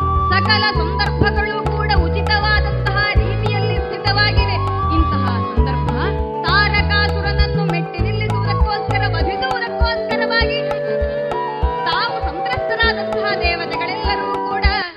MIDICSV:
0, 0, Header, 1, 5, 480
1, 0, Start_track
1, 0, Tempo, 603622
1, 1558, Time_signature, 4, 2, 24, 8
1, 11785, End_track
2, 0, Start_track
2, 0, Title_t, "Flute"
2, 0, Program_c, 0, 73
2, 0, Note_on_c, 0, 86, 110
2, 363, Note_on_c, 0, 85, 100
2, 375, Note_off_c, 0, 86, 0
2, 606, Note_on_c, 0, 83, 91
2, 618, Note_off_c, 0, 85, 0
2, 840, Note_on_c, 0, 81, 82
2, 852, Note_off_c, 0, 83, 0
2, 2036, Note_off_c, 0, 81, 0
2, 3473, Note_on_c, 0, 83, 98
2, 3637, Note_on_c, 0, 85, 94
2, 3649, Note_off_c, 0, 83, 0
2, 3803, Note_on_c, 0, 86, 108
2, 3814, Note_off_c, 0, 85, 0
2, 4193, Note_on_c, 0, 85, 100
2, 4205, Note_off_c, 0, 86, 0
2, 4430, Note_off_c, 0, 85, 0
2, 4435, Note_on_c, 0, 83, 93
2, 4675, Note_on_c, 0, 81, 86
2, 4687, Note_off_c, 0, 83, 0
2, 5875, Note_off_c, 0, 81, 0
2, 6604, Note_on_c, 0, 83, 83
2, 6721, Note_off_c, 0, 83, 0
2, 6727, Note_on_c, 0, 85, 99
2, 6838, Note_on_c, 0, 81, 92
2, 6850, Note_off_c, 0, 85, 0
2, 6962, Note_on_c, 0, 79, 78
2, 6974, Note_off_c, 0, 81, 0
2, 7070, Note_off_c, 0, 79, 0
2, 7074, Note_on_c, 0, 79, 93
2, 7206, Note_on_c, 0, 78, 86
2, 7218, Note_off_c, 0, 79, 0
2, 7323, Note_on_c, 0, 79, 102
2, 7334, Note_off_c, 0, 78, 0
2, 7626, Note_on_c, 0, 78, 69
2, 7638, Note_off_c, 0, 79, 0
2, 7685, Note_on_c, 0, 76, 96
2, 7697, Note_off_c, 0, 78, 0
2, 8042, Note_on_c, 0, 74, 96
2, 8054, Note_off_c, 0, 76, 0
2, 8271, Note_off_c, 0, 74, 0
2, 8276, Note_on_c, 0, 74, 99
2, 9004, Note_on_c, 0, 83, 104
2, 9016, Note_off_c, 0, 74, 0
2, 9127, Note_on_c, 0, 81, 94
2, 9139, Note_off_c, 0, 83, 0
2, 9246, Note_on_c, 0, 83, 104
2, 9258, Note_off_c, 0, 81, 0
2, 9621, Note_on_c, 0, 79, 100
2, 9633, Note_off_c, 0, 83, 0
2, 9699, Note_off_c, 0, 79, 0
2, 9705, Note_on_c, 0, 79, 86
2, 9792, Note_off_c, 0, 79, 0
2, 9808, Note_on_c, 0, 79, 101
2, 9991, Note_on_c, 0, 76, 101
2, 10003, Note_off_c, 0, 79, 0
2, 10149, Note_off_c, 0, 76, 0
2, 10154, Note_on_c, 0, 78, 66
2, 10217, Note_on_c, 0, 76, 94
2, 10229, Note_off_c, 0, 78, 0
2, 10720, Note_off_c, 0, 76, 0
2, 10928, Note_on_c, 0, 83, 100
2, 11047, Note_off_c, 0, 83, 0
2, 11066, Note_on_c, 0, 81, 92
2, 11177, Note_on_c, 0, 83, 102
2, 11188, Note_off_c, 0, 81, 0
2, 11544, Note_on_c, 0, 79, 94
2, 11556, Note_off_c, 0, 83, 0
2, 11785, Note_off_c, 0, 79, 0
2, 11785, End_track
3, 0, Start_track
3, 0, Title_t, "Kora"
3, 0, Program_c, 1, 46
3, 0, Note_on_c, 1, 62, 70
3, 0, Note_on_c, 1, 64, 62
3, 0, Note_on_c, 1, 67, 61
3, 0, Note_on_c, 1, 69, 65
3, 0, Note_on_c, 1, 74, 60
3, 11, Note_on_c, 1, 43, 75
3, 118, Note_off_c, 1, 74, 0
3, 121, Note_on_c, 1, 74, 63
3, 250, Note_on_c, 1, 73, 64
3, 298, Note_off_c, 1, 62, 0
3, 362, Note_on_c, 1, 59, 76
3, 398, Note_off_c, 1, 69, 0
3, 597, Note_on_c, 1, 50, 81
3, 597, Note_on_c, 1, 62, 69
3, 641, Note_off_c, 1, 43, 0
3, 645, Note_off_c, 1, 73, 0
3, 784, Note_off_c, 1, 64, 0
3, 838, Note_on_c, 1, 71, 69
3, 961, Note_on_c, 1, 57, 79
3, 1002, Note_off_c, 1, 74, 0
3, 1008, Note_off_c, 1, 67, 0
3, 1203, Note_off_c, 1, 62, 0
3, 1207, Note_on_c, 1, 62, 59
3, 1313, Note_off_c, 1, 71, 0
3, 1316, Note_on_c, 1, 66, 73
3, 1316, Note_on_c, 1, 71, 60
3, 1556, Note_on_c, 1, 52, 82
3, 1598, Note_off_c, 1, 50, 0
3, 1688, Note_on_c, 1, 76, 69
3, 1741, Note_on_c, 1, 78, 69
3, 1795, Note_off_c, 1, 76, 0
3, 1798, Note_on_c, 1, 76, 72
3, 1844, Note_off_c, 1, 59, 0
3, 1861, Note_on_c, 1, 74, 72
3, 1914, Note_off_c, 1, 52, 0
3, 1924, Note_on_c, 1, 52, 72
3, 1925, Note_on_c, 1, 73, 73
3, 1972, Note_off_c, 1, 62, 0
3, 1976, Note_off_c, 1, 74, 0
3, 1980, Note_on_c, 1, 74, 69
3, 2031, Note_off_c, 1, 73, 0
3, 2034, Note_on_c, 1, 73, 65
3, 2099, Note_off_c, 1, 76, 0
3, 2102, Note_on_c, 1, 76, 71
3, 2164, Note_off_c, 1, 74, 0
3, 2168, Note_on_c, 1, 74, 72
3, 2215, Note_off_c, 1, 73, 0
3, 2219, Note_off_c, 1, 76, 0
3, 2223, Note_on_c, 1, 76, 66
3, 2276, Note_on_c, 1, 67, 73
3, 2278, Note_on_c, 1, 73, 72
3, 2294, Note_off_c, 1, 71, 0
3, 2324, Note_off_c, 1, 66, 0
3, 2324, Note_off_c, 1, 78, 0
3, 2326, Note_off_c, 1, 74, 0
3, 2342, Note_on_c, 1, 74, 67
3, 2404, Note_off_c, 1, 73, 0
3, 2407, Note_on_c, 1, 73, 72
3, 2458, Note_off_c, 1, 74, 0
3, 2461, Note_on_c, 1, 74, 70
3, 2512, Note_off_c, 1, 73, 0
3, 2515, Note_on_c, 1, 45, 78
3, 2515, Note_on_c, 1, 73, 71
3, 2549, Note_off_c, 1, 57, 0
3, 2555, Note_off_c, 1, 52, 0
3, 2582, Note_on_c, 1, 71, 70
3, 2643, Note_off_c, 1, 71, 0
3, 2646, Note_on_c, 1, 71, 67
3, 2698, Note_on_c, 1, 69, 71
3, 2746, Note_off_c, 1, 71, 0
3, 2750, Note_on_c, 1, 71, 69
3, 2809, Note_off_c, 1, 67, 0
3, 2813, Note_on_c, 1, 67, 73
3, 2875, Note_off_c, 1, 69, 0
3, 2876, Note_on_c, 1, 52, 77
3, 2878, Note_on_c, 1, 69, 73
3, 2937, Note_on_c, 1, 66, 77
3, 2984, Note_off_c, 1, 67, 0
3, 2990, Note_on_c, 1, 67, 72
3, 3045, Note_off_c, 1, 76, 0
3, 3058, Note_on_c, 1, 64, 68
3, 3116, Note_off_c, 1, 66, 0
3, 3120, Note_on_c, 1, 66, 74
3, 3167, Note_off_c, 1, 67, 0
3, 3178, Note_on_c, 1, 62, 72
3, 3226, Note_off_c, 1, 73, 0
3, 3230, Note_off_c, 1, 64, 0
3, 3232, Note_on_c, 1, 61, 77
3, 3233, Note_on_c, 1, 64, 70
3, 3279, Note_off_c, 1, 74, 0
3, 3293, Note_off_c, 1, 61, 0
3, 3297, Note_on_c, 1, 61, 65
3, 3344, Note_off_c, 1, 62, 0
3, 3359, Note_on_c, 1, 62, 68
3, 3413, Note_off_c, 1, 64, 0
3, 3416, Note_on_c, 1, 64, 68
3, 3472, Note_on_c, 1, 43, 84
3, 3472, Note_on_c, 1, 74, 72
3, 3514, Note_off_c, 1, 45, 0
3, 3514, Note_off_c, 1, 52, 0
3, 3519, Note_off_c, 1, 61, 0
3, 3519, Note_off_c, 1, 66, 0
3, 3596, Note_off_c, 1, 74, 0
3, 3599, Note_on_c, 1, 74, 63
3, 3711, Note_on_c, 1, 67, 66
3, 3727, Note_off_c, 1, 71, 0
3, 3830, Note_off_c, 1, 43, 0
3, 3840, Note_on_c, 1, 43, 77
3, 3926, Note_off_c, 1, 69, 0
3, 3944, Note_off_c, 1, 74, 0
3, 3947, Note_on_c, 1, 74, 71
3, 4079, Note_on_c, 1, 73, 63
3, 4127, Note_off_c, 1, 62, 0
3, 4191, Note_on_c, 1, 59, 79
3, 4318, Note_on_c, 1, 76, 64
3, 4425, Note_on_c, 1, 50, 83
3, 4427, Note_on_c, 1, 62, 66
3, 4473, Note_off_c, 1, 43, 0
3, 4473, Note_off_c, 1, 73, 0
3, 4662, Note_off_c, 1, 64, 0
3, 4668, Note_on_c, 1, 71, 69
3, 4797, Note_on_c, 1, 57, 78
3, 4828, Note_off_c, 1, 74, 0
3, 4834, Note_off_c, 1, 67, 0
3, 5035, Note_off_c, 1, 62, 0
3, 5038, Note_on_c, 1, 62, 62
3, 5141, Note_off_c, 1, 76, 0
3, 5144, Note_off_c, 1, 71, 0
3, 5144, Note_on_c, 1, 66, 78
3, 5148, Note_on_c, 1, 71, 64
3, 5381, Note_off_c, 1, 71, 0
3, 5384, Note_on_c, 1, 52, 89
3, 5384, Note_on_c, 1, 71, 74
3, 5434, Note_off_c, 1, 50, 0
3, 5514, Note_off_c, 1, 71, 0
3, 5517, Note_on_c, 1, 71, 59
3, 5628, Note_on_c, 1, 64, 61
3, 5673, Note_off_c, 1, 59, 0
3, 5745, Note_off_c, 1, 52, 0
3, 5755, Note_on_c, 1, 52, 72
3, 5861, Note_off_c, 1, 71, 0
3, 5864, Note_on_c, 1, 71, 66
3, 5997, Note_on_c, 1, 69, 62
3, 6108, Note_on_c, 1, 67, 76
3, 6155, Note_off_c, 1, 66, 0
3, 6236, Note_on_c, 1, 73, 59
3, 6284, Note_off_c, 1, 62, 0
3, 6345, Note_off_c, 1, 69, 0
3, 6348, Note_on_c, 1, 45, 78
3, 6349, Note_on_c, 1, 69, 69
3, 6385, Note_off_c, 1, 57, 0
3, 6395, Note_off_c, 1, 52, 0
3, 6587, Note_on_c, 1, 78, 66
3, 6634, Note_off_c, 1, 67, 0
3, 6718, Note_on_c, 1, 52, 75
3, 6841, Note_off_c, 1, 71, 0
3, 6874, Note_off_c, 1, 64, 0
3, 6957, Note_off_c, 1, 69, 0
3, 6960, Note_on_c, 1, 69, 62
3, 7066, Note_off_c, 1, 78, 0
3, 7069, Note_on_c, 1, 61, 71
3, 7069, Note_on_c, 1, 78, 65
3, 7148, Note_off_c, 1, 73, 0
3, 7310, Note_on_c, 1, 43, 84
3, 7312, Note_on_c, 1, 71, 75
3, 7357, Note_off_c, 1, 45, 0
3, 7357, Note_off_c, 1, 52, 0
3, 7443, Note_on_c, 1, 74, 64
3, 7491, Note_off_c, 1, 61, 0
3, 7553, Note_on_c, 1, 67, 65
3, 7601, Note_off_c, 1, 78, 0
3, 7678, Note_off_c, 1, 43, 0
3, 7687, Note_on_c, 1, 43, 72
3, 7790, Note_off_c, 1, 74, 0
3, 7794, Note_on_c, 1, 74, 68
3, 7918, Note_off_c, 1, 69, 0
3, 7921, Note_on_c, 1, 69, 63
3, 8035, Note_on_c, 1, 59, 78
3, 8277, Note_on_c, 1, 50, 83
3, 8278, Note_on_c, 1, 62, 68
3, 8289, Note_off_c, 1, 71, 0
3, 8319, Note_off_c, 1, 43, 0
3, 8517, Note_on_c, 1, 71, 70
3, 8644, Note_off_c, 1, 62, 0
3, 8646, Note_on_c, 1, 57, 78
3, 8647, Note_on_c, 1, 62, 66
3, 8675, Note_off_c, 1, 74, 0
3, 8676, Note_off_c, 1, 67, 0
3, 8881, Note_off_c, 1, 71, 0
3, 8884, Note_on_c, 1, 71, 63
3, 8969, Note_off_c, 1, 69, 0
3, 8996, Note_on_c, 1, 66, 81
3, 8996, Note_on_c, 1, 69, 63
3, 9238, Note_on_c, 1, 52, 80
3, 9239, Note_on_c, 1, 79, 67
3, 9280, Note_off_c, 1, 50, 0
3, 9287, Note_off_c, 1, 66, 0
3, 9304, Note_on_c, 1, 78, 72
3, 9365, Note_off_c, 1, 79, 0
3, 9368, Note_on_c, 1, 79, 72
3, 9420, Note_off_c, 1, 78, 0
3, 9423, Note_on_c, 1, 78, 70
3, 9479, Note_on_c, 1, 76, 71
3, 9517, Note_off_c, 1, 59, 0
3, 9543, Note_on_c, 1, 74, 72
3, 9597, Note_off_c, 1, 52, 0
3, 9607, Note_on_c, 1, 52, 73
3, 9607, Note_on_c, 1, 73, 73
3, 9655, Note_off_c, 1, 62, 0
3, 9658, Note_off_c, 1, 74, 0
3, 9661, Note_on_c, 1, 74, 69
3, 9714, Note_off_c, 1, 76, 0
3, 9717, Note_on_c, 1, 76, 69
3, 9779, Note_off_c, 1, 74, 0
3, 9782, Note_on_c, 1, 74, 70
3, 9830, Note_off_c, 1, 73, 0
3, 9851, Note_on_c, 1, 73, 69
3, 9861, Note_off_c, 1, 71, 0
3, 9902, Note_off_c, 1, 74, 0
3, 9905, Note_on_c, 1, 74, 74
3, 9957, Note_off_c, 1, 73, 0
3, 9960, Note_on_c, 1, 67, 79
3, 9960, Note_on_c, 1, 73, 72
3, 10008, Note_off_c, 1, 78, 0
3, 10027, Note_on_c, 1, 71, 71
3, 10044, Note_off_c, 1, 69, 0
3, 10088, Note_on_c, 1, 69, 72
3, 10109, Note_off_c, 1, 79, 0
3, 10143, Note_off_c, 1, 71, 0
3, 10146, Note_on_c, 1, 71, 76
3, 10201, Note_off_c, 1, 69, 0
3, 10202, Note_on_c, 1, 45, 88
3, 10204, Note_on_c, 1, 69, 67
3, 10234, Note_off_c, 1, 57, 0
3, 10242, Note_off_c, 1, 52, 0
3, 10263, Note_off_c, 1, 71, 0
3, 10266, Note_on_c, 1, 71, 73
3, 10329, Note_off_c, 1, 73, 0
3, 10332, Note_on_c, 1, 73, 67
3, 10380, Note_off_c, 1, 74, 0
3, 10385, Note_off_c, 1, 71, 0
3, 10388, Note_on_c, 1, 71, 68
3, 10445, Note_off_c, 1, 69, 0
3, 10448, Note_on_c, 1, 69, 74
3, 10505, Note_off_c, 1, 67, 0
3, 10509, Note_on_c, 1, 67, 75
3, 10539, Note_off_c, 1, 76, 0
3, 10570, Note_on_c, 1, 52, 82
3, 10574, Note_on_c, 1, 66, 78
3, 10625, Note_off_c, 1, 69, 0
3, 10628, Note_on_c, 1, 69, 76
3, 10681, Note_off_c, 1, 67, 0
3, 10684, Note_on_c, 1, 67, 67
3, 10732, Note_off_c, 1, 66, 0
3, 10748, Note_on_c, 1, 66, 68
3, 10811, Note_on_c, 1, 64, 71
3, 10866, Note_on_c, 1, 62, 69
3, 10913, Note_off_c, 1, 73, 0
3, 10920, Note_off_c, 1, 64, 0
3, 10922, Note_on_c, 1, 61, 77
3, 10924, Note_on_c, 1, 64, 67
3, 10986, Note_off_c, 1, 66, 0
3, 10989, Note_on_c, 1, 66, 68
3, 11037, Note_off_c, 1, 67, 0
3, 11050, Note_off_c, 1, 64, 0
3, 11053, Note_on_c, 1, 64, 75
3, 11103, Note_off_c, 1, 62, 0
3, 11106, Note_on_c, 1, 62, 71
3, 11164, Note_off_c, 1, 71, 0
3, 11165, Note_on_c, 1, 43, 89
3, 11167, Note_on_c, 1, 71, 75
3, 11205, Note_off_c, 1, 45, 0
3, 11205, Note_off_c, 1, 52, 0
3, 11212, Note_off_c, 1, 66, 0
3, 11296, Note_on_c, 1, 74, 67
3, 11343, Note_off_c, 1, 61, 0
3, 11402, Note_on_c, 1, 67, 67
3, 11526, Note_off_c, 1, 43, 0
3, 11535, Note_on_c, 1, 43, 83
3, 11640, Note_off_c, 1, 74, 0
3, 11643, Note_on_c, 1, 74, 69
3, 11676, Note_off_c, 1, 69, 0
3, 11785, Note_off_c, 1, 43, 0
3, 11785, Note_off_c, 1, 62, 0
3, 11785, Note_off_c, 1, 64, 0
3, 11785, Note_off_c, 1, 67, 0
3, 11785, Note_off_c, 1, 71, 0
3, 11785, Note_off_c, 1, 74, 0
3, 11785, End_track
4, 0, Start_track
4, 0, Title_t, "Picked electric bass"
4, 0, Program_c, 2, 34
4, 9, Note_on_c, 2, 28, 78
4, 225, Note_off_c, 2, 28, 0
4, 246, Note_on_c, 2, 43, 92
4, 463, Note_off_c, 2, 43, 0
4, 595, Note_on_c, 2, 38, 98
4, 812, Note_off_c, 2, 38, 0
4, 838, Note_on_c, 2, 38, 81
4, 1052, Note_off_c, 2, 38, 0
4, 1313, Note_on_c, 2, 38, 86
4, 1529, Note_off_c, 2, 38, 0
4, 1551, Note_on_c, 2, 40, 92
4, 1883, Note_off_c, 2, 40, 0
4, 1919, Note_on_c, 2, 37, 80
4, 2136, Note_off_c, 2, 37, 0
4, 2162, Note_on_c, 2, 35, 90
4, 2378, Note_off_c, 2, 35, 0
4, 2506, Note_on_c, 2, 33, 94
4, 2724, Note_off_c, 2, 33, 0
4, 2745, Note_on_c, 2, 33, 87
4, 2963, Note_off_c, 2, 33, 0
4, 3224, Note_on_c, 2, 33, 88
4, 3443, Note_off_c, 2, 33, 0
4, 3465, Note_on_c, 2, 31, 92
4, 3799, Note_off_c, 2, 31, 0
4, 3839, Note_on_c, 2, 28, 86
4, 4055, Note_off_c, 2, 28, 0
4, 4078, Note_on_c, 2, 43, 99
4, 4295, Note_off_c, 2, 43, 0
4, 4431, Note_on_c, 2, 38, 98
4, 4647, Note_off_c, 2, 38, 0
4, 4669, Note_on_c, 2, 38, 88
4, 4886, Note_off_c, 2, 38, 0
4, 5151, Note_on_c, 2, 38, 90
4, 5367, Note_off_c, 2, 38, 0
4, 5389, Note_on_c, 2, 40, 94
4, 5722, Note_off_c, 2, 40, 0
4, 5762, Note_on_c, 2, 37, 78
4, 5978, Note_off_c, 2, 37, 0
4, 6000, Note_on_c, 2, 52, 92
4, 6217, Note_off_c, 2, 52, 0
4, 6350, Note_on_c, 2, 33, 101
4, 6567, Note_off_c, 2, 33, 0
4, 6588, Note_on_c, 2, 33, 85
4, 6806, Note_off_c, 2, 33, 0
4, 7065, Note_on_c, 2, 33, 92
4, 7285, Note_off_c, 2, 33, 0
4, 11785, End_track
5, 0, Start_track
5, 0, Title_t, "Calabash"
5, 124, Note_on_c, 9, 36, 62
5, 203, Note_off_c, 9, 36, 0
5, 361, Note_on_c, 9, 38, 63
5, 441, Note_off_c, 9, 38, 0
5, 497, Note_on_c, 9, 38, 20
5, 576, Note_off_c, 9, 38, 0
5, 600, Note_on_c, 9, 36, 63
5, 680, Note_off_c, 9, 36, 0
5, 845, Note_on_c, 9, 38, 68
5, 925, Note_off_c, 9, 38, 0
5, 1085, Note_on_c, 9, 36, 64
5, 1085, Note_on_c, 9, 38, 21
5, 1165, Note_off_c, 9, 36, 0
5, 1165, Note_off_c, 9, 38, 0
5, 1323, Note_on_c, 9, 38, 68
5, 1403, Note_off_c, 9, 38, 0
5, 1565, Note_on_c, 9, 36, 65
5, 1565, Note_on_c, 9, 38, 22
5, 1645, Note_off_c, 9, 36, 0
5, 1645, Note_off_c, 9, 38, 0
5, 1802, Note_on_c, 9, 38, 67
5, 1881, Note_off_c, 9, 38, 0
5, 2041, Note_on_c, 9, 36, 63
5, 2121, Note_off_c, 9, 36, 0
5, 2281, Note_on_c, 9, 38, 65
5, 2361, Note_off_c, 9, 38, 0
5, 2405, Note_on_c, 9, 38, 21
5, 2485, Note_off_c, 9, 38, 0
5, 2517, Note_on_c, 9, 36, 69
5, 2596, Note_off_c, 9, 36, 0
5, 2753, Note_on_c, 9, 38, 68
5, 2833, Note_off_c, 9, 38, 0
5, 2996, Note_on_c, 9, 36, 65
5, 2996, Note_on_c, 9, 38, 22
5, 3076, Note_off_c, 9, 36, 0
5, 3076, Note_off_c, 9, 38, 0
5, 3239, Note_on_c, 9, 38, 64
5, 3318, Note_off_c, 9, 38, 0
5, 3478, Note_on_c, 9, 36, 62
5, 3478, Note_on_c, 9, 38, 18
5, 3557, Note_off_c, 9, 36, 0
5, 3557, Note_off_c, 9, 38, 0
5, 3717, Note_on_c, 9, 38, 61
5, 3797, Note_off_c, 9, 38, 0
5, 3959, Note_on_c, 9, 36, 61
5, 4038, Note_off_c, 9, 36, 0
5, 4196, Note_on_c, 9, 38, 58
5, 4275, Note_off_c, 9, 38, 0
5, 4329, Note_on_c, 9, 38, 20
5, 4408, Note_off_c, 9, 38, 0
5, 4437, Note_on_c, 9, 36, 64
5, 4517, Note_off_c, 9, 36, 0
5, 4680, Note_on_c, 9, 38, 60
5, 4760, Note_off_c, 9, 38, 0
5, 4920, Note_on_c, 9, 36, 63
5, 4920, Note_on_c, 9, 38, 19
5, 4999, Note_off_c, 9, 36, 0
5, 4999, Note_off_c, 9, 38, 0
5, 5157, Note_on_c, 9, 38, 64
5, 5237, Note_off_c, 9, 38, 0
5, 5397, Note_on_c, 9, 36, 61
5, 5397, Note_on_c, 9, 38, 19
5, 5476, Note_off_c, 9, 36, 0
5, 5476, Note_off_c, 9, 38, 0
5, 5529, Note_on_c, 9, 38, 22
5, 5609, Note_off_c, 9, 38, 0
5, 5639, Note_on_c, 9, 38, 64
5, 5718, Note_off_c, 9, 38, 0
5, 5877, Note_on_c, 9, 36, 64
5, 5956, Note_off_c, 9, 36, 0
5, 6010, Note_on_c, 9, 38, 19
5, 6090, Note_off_c, 9, 38, 0
5, 6119, Note_on_c, 9, 38, 67
5, 6199, Note_off_c, 9, 38, 0
5, 6250, Note_on_c, 9, 38, 20
5, 6330, Note_off_c, 9, 38, 0
5, 6359, Note_on_c, 9, 36, 67
5, 6438, Note_off_c, 9, 36, 0
5, 6490, Note_on_c, 9, 38, 20
5, 6569, Note_off_c, 9, 38, 0
5, 6600, Note_on_c, 9, 38, 66
5, 6679, Note_off_c, 9, 38, 0
5, 6844, Note_on_c, 9, 36, 69
5, 6924, Note_off_c, 9, 36, 0
5, 7083, Note_on_c, 9, 38, 70
5, 7163, Note_off_c, 9, 38, 0
5, 7319, Note_on_c, 9, 36, 75
5, 7319, Note_on_c, 9, 38, 23
5, 7399, Note_off_c, 9, 36, 0
5, 7399, Note_off_c, 9, 38, 0
5, 7563, Note_on_c, 9, 38, 73
5, 7643, Note_off_c, 9, 38, 0
5, 7800, Note_on_c, 9, 36, 64
5, 7879, Note_off_c, 9, 36, 0
5, 8040, Note_on_c, 9, 38, 67
5, 8119, Note_off_c, 9, 38, 0
5, 8173, Note_on_c, 9, 38, 22
5, 8253, Note_off_c, 9, 38, 0
5, 8275, Note_on_c, 9, 36, 64
5, 8355, Note_off_c, 9, 36, 0
5, 8518, Note_on_c, 9, 38, 64
5, 8597, Note_off_c, 9, 38, 0
5, 8756, Note_on_c, 9, 36, 65
5, 8756, Note_on_c, 9, 38, 19
5, 8836, Note_off_c, 9, 36, 0
5, 8836, Note_off_c, 9, 38, 0
5, 8998, Note_on_c, 9, 38, 61
5, 9077, Note_off_c, 9, 38, 0
5, 9246, Note_on_c, 9, 36, 56
5, 9246, Note_on_c, 9, 38, 18
5, 9325, Note_off_c, 9, 36, 0
5, 9325, Note_off_c, 9, 38, 0
5, 9483, Note_on_c, 9, 38, 60
5, 9562, Note_off_c, 9, 38, 0
5, 9724, Note_on_c, 9, 36, 56
5, 9804, Note_off_c, 9, 36, 0
5, 9963, Note_on_c, 9, 38, 59
5, 10043, Note_off_c, 9, 38, 0
5, 10093, Note_on_c, 9, 38, 18
5, 10173, Note_off_c, 9, 38, 0
5, 10199, Note_on_c, 9, 36, 59
5, 10278, Note_off_c, 9, 36, 0
5, 10437, Note_on_c, 9, 38, 59
5, 10517, Note_off_c, 9, 38, 0
5, 10683, Note_on_c, 9, 36, 59
5, 10683, Note_on_c, 9, 38, 18
5, 10762, Note_off_c, 9, 36, 0
5, 10762, Note_off_c, 9, 38, 0
5, 10921, Note_on_c, 9, 38, 57
5, 11001, Note_off_c, 9, 38, 0
5, 11166, Note_on_c, 9, 36, 62
5, 11166, Note_on_c, 9, 38, 19
5, 11246, Note_off_c, 9, 36, 0
5, 11246, Note_off_c, 9, 38, 0
5, 11407, Note_on_c, 9, 38, 60
5, 11486, Note_off_c, 9, 38, 0
5, 11645, Note_on_c, 9, 36, 64
5, 11724, Note_off_c, 9, 36, 0
5, 11785, End_track
0, 0, End_of_file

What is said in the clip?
ಸಕಲ ಸಂದರ್ಭಗಳು ಕೂಡ ಉಚಿತವಾದಂತಹ ರೀತಿಯಲ್ಲಿ ಸ್ಥಿತವಾಗಿವೆ. ಇಂತಹ ಸಂದರ್ಭ ತಾರಕಾಸುರನನ್ನು ಮೆಟ್ಟಿ ನಿಲ್ಲಿಸುವುದಕ್ಕೋಸ್ಕರ, ವಧಿಸುವುದಕ್ಕೋಸ್ಕರವಾಗಿ ತಾವು ಸಂತ್ರಸ್ತರಾದಂತಹ ದೇವತೆಗಳೆಲ್ಲರೂ ಕೂಡ